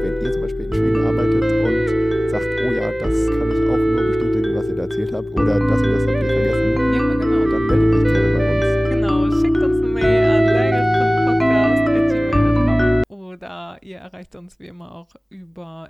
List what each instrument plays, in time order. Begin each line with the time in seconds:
Already playing: upright bass E1, clarinet B4
0.25 marimba G4
0.71 upright bass A1, marimba E4, clarinet A4
0.95 marimba D4
1.18 marimba E4
1.41 marimba E4, clarinet C5
1.65 marimba F#4, clarinet B4
1.88 marimba E4, clarinet A4
2.11 marimba G4
2.33 clarinet B4
2.58 marimba G4
2.81 clarinet C5
3.04 upright bass A1, marimba E4, clarinet A4
3.28 marimba D4
3.51 marimba E4
3.75 marimba E4
3.98 marimba F#4
4.21 marimba E4
4.44 marimba G4
4.91 marimba G4
5.36 upright bass A1, marimba D4, clarinet B4
5.61 marimba C4
5.84 marimba G4
6.07 clarinet C5
6.14 clarinet D5
6.22 clarinet C5
6.29 marimba G4
6.53 marimba E4
6.77 marimba C4, clarinet B4
6.99 marimba D4
7.17 clarinet B4
7.22 marimba E4, clarinet A4
7.46 clarinet G4
7.69 upright bass A1, marimba E4, clarinet A4
7.92 marimba D4
8.05 clarinet B4
8.15 marimba G4
8.39 clarinet D5
8.62 marimba G4
8.85 marimba E4
9.09 marimba D4
9.32 marimba E4
9.55 marimba F#4
10.01 upright bass A1, marimba F#4, clarinet E5
10.25 marimba E4
10.48 marimba G4
10.72 clarinet F#5
10.94 marimba G4
11.17 marimba E4
11.40 marimba C4, clarinet E5
11.64 marimba D4
11.86 marimba E4, clarinet D5
12.11 clarinet C5
12.32 upright bass A1, marimba D4, clarinet D5
12.56 marimba B3
12.68 clarinet E5
12.79 marimba F#4